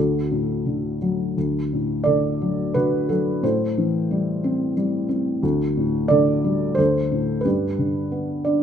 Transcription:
Already playing: D2 F#4 A4
0.31 A2
0.66 D3
1.02 F#3
1.37 D2
1.73 A2
2.04 D3 A4 D5
2.42 F#3
2.74 D3 F#4 B4
3.09 F#3 F#4 A4
3.43 A2 A4 C5
3.78 E3
4.11 G3
4.44 C4
4.77 G3
5.09 C4
5.43 D2
5.77 A2
6.08 D3 A4 D5
6.44 G3
6.75 D2 A4 C5
7.12 A2
7.41 B4
7.45 G2 G4
7.79 D3
8.12 B3
8.45 D4 D5

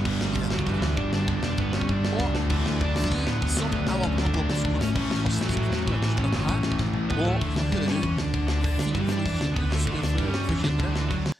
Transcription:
Already playing: B3 B4
0.04 G1 G2 D3 G3 B3 D4, kick, crash
0.19 G1, snare
0.35 G1, kick, ride
0.49 G1 D3 F#3 G3 F#4, snare
0.54 G2
0.59 kick
0.66 G1 G2 D3 E3 G3 B3 D4 E4, kick, ride
0.81 D2 G2 D3 G3, snare
0.96 G1 G2 D3 G3 D4 D5, kick, ride
1.12 G1 D4 D5, snare
1.26 G1 G2 D3 G3 B3 D4, kick, ride
1.42 E1 D4 D5, snare
1.58 G1 B3 B4, kick, ride
1.72 G1 D3 G3 C#5, snare
1.77 G2 C#4
1.81 kick
1.88 G1 G2 D3 G3 B3 D4 D5, kick, ride
2.04 G1 G2 D3 G3, snare
2.19 C#2 G2 D3 G3, kick, snare
2.34 D2 D3 F#3 A3, snare
2.38 D4
2.50 D2 E3 E4, kick, crash, ride
2.66 D2, snare
2.80 D2 D3 A3 D4 D5, kick, ride
2.85 D4
2.95 D2 D3 F#3 A3 D4, snare
3.04 kick
3.11 D2 D3 A3 D4 B4, kick, ride
3.15 B3
3.24 A2 D3 A3 D4 B4, snare
3.28 B3
3.42 D2, kick, ride
3.56 D2 D3 F#3 A3 D4, snare
3.72 D2 B3 B4, kick, ride
3.87 B1 C#4 C#5, snare
4.02 D2 D3 A3 D4, kick, ride
4.17 D2 F#3 A3 D4 D5, snare
4.21 D3 D4
4.26 kick
4.34 D2 D3 A3 D4, kick, ride
4.48 D2 D3 A3 D4, snare
4.64 D2, kick, ride
4.79 G#1 C#4 C#5, snare
4.93 A1 A2 E3 A3 C#4 E4, kick, crash
5.10 A1, snare
5.25 A1, kick, ride
5.33 E4
5.40 A1 E3 F#3 A3, snare
5.44 A2 F#4
5.49 kick
5.56 A1 A2 E3 A3 C#4 E4, kick, ride
5.70 E2 E3 A3, snare
5.76 A2
5.87 A1 A2 E3 A3 E4, kick, ride
6.00 A1, snare
6.16 A1 A2 E3 A3 C#4 E4 C#5, kick, ride
6.32 G1 C#4 C#5, snare
6.48 A1, kick, ride
6.63 A1 A2 E3 A3, snare
6.72 kick
6.78 A1 A2 E3 A3 C#4 E4, kick, snare
6.93 A1 E3 A3, high tom
6.98 A2
7.09 A1 A2 E3 B3 B4, kick, mid tom
7.14 A3
7.23 A1 A3 A4, floor tom
7.41 D2 D3, kick, crash
7.55 D2 D3 D4 D5, snare
7.72 G2 G3, kick, crash
7.88 C#4 C#5, snare
8.02 E2 E3, kick, crash
8.17 D2 D3 D4, snare
8.21 D5
8.34 D2 D3, kick, crash
8.48 D4 D5, snare
8.62 D2 D3 D4 D5, kick, crash
8.78 D2 D3, snare
8.92 G2 E3 G3 E4, kick, crash
9.08 D4 D5, snare
9.25 E2 E3, kick, crash
9.40 D2 D3, snare
9.54 D2 D3 B3 B4, kick, crash
9.69 A3 A4, snare
9.86 D2 D3, kick, crash
9.99 D2 D3 D4 D5
10.03 snare
10.18 G2 G3, kick, crash
10.28 C#4
10.33 C#5, snare
10.49 E2 E3, kick, crash
10.60 D3 D4 D5, snare
10.64 D2
10.79 D2 D3, kick, crash
10.92 E3 E4, snare
11.08 D2 D3 F#3 F#4, kick, crash
11.25 D2 D3, snare

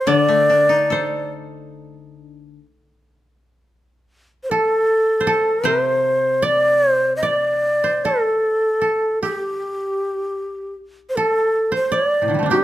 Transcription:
Already playing: C5
0.07 D3 D5
0.28 A3
0.50 D4
0.69 D#4
0.90 A4 C5
4.44 C5
4.50 A4
5.20 C5
5.27 A4
5.64 C3 C5
6.42 D5
6.90 C5
7.17 D#5
7.23 D5
7.84 C5
8.05 A4
8.81 A4
9.23 G4
10.25 D#4
11.09 C5
11.16 A4
11.72 C5
11.92 D5
12.22 A2 C3
12.28 D3 D#3
12.34 G3
12.39 A3 C4
12.46 D4
12.50 D#4 G4

